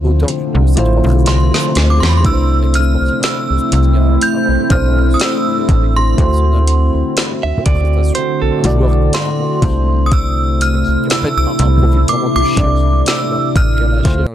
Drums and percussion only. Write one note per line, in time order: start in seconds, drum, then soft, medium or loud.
0.28 closed hi-hat medium
0.77 closed hi-hat medium
1.26 snare medium
1.26 closed hi-hat medium
1.54 snare medium
1.75 snare medium
1.75 closed hi-hat medium
2.03 snare loud
2.25 kick loud
2.25 closed hi-hat medium
2.74 closed hi-hat medium
3.23 snare loud
3.23 closed hi-hat medium
3.72 closed hi-hat medium
4.21 closed hi-hat medium
4.70 kick medium
4.70 closed hi-hat medium
5.20 snare loud
5.20 closed hi-hat medium
5.69 kick loud
5.69 closed hi-hat medium
6.18 kick loud
6.18 closed hi-hat medium
6.67 closed hi-hat medium
7.17 snare loud
7.17 closed hi-hat medium
7.66 kick medium
7.66 closed hi-hat medium
8.15 closed hi-hat medium
8.64 closed hi-hat medium
9.13 snare loud
9.13 closed hi-hat medium
9.62 kick loud
9.62 closed hi-hat medium
10.12 kick loud
10.12 closed hi-hat medium
10.61 closed hi-hat medium
11.10 snare loud
11.10 closed hi-hat medium
11.59 closed hi-hat medium
12.08 closed hi-hat medium
12.57 kick medium
12.57 closed hi-hat medium
13.06 snare loud
13.06 closed hi-hat medium
13.56 kick loud
13.56 closed hi-hat medium
14.05 kick loud
14.05 closed hi-hat medium